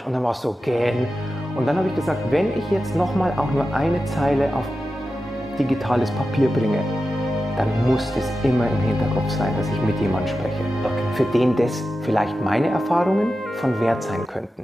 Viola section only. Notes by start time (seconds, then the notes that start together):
0.60 C4
1.08 D#4
2.46 D#4
2.91 C4
3.34 C#4
3.77 C#4
4.21 D#4
5.06 C#4
5.49 C#4
5.91 C4
9.54 D#4
10.02 C#4
10.53 C4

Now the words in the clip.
Ja. Und dann war es so, gähn. Und dann habe ich gesagt, wenn ich jetzt nochmal auch nur eine Zeile auf digitales Papier bringe, dann muss das immer im Hinterkopf sein, dass ich mit jemandem spreche, okay. für den das vielleicht meine Erfahrungen von Wert sein könnten.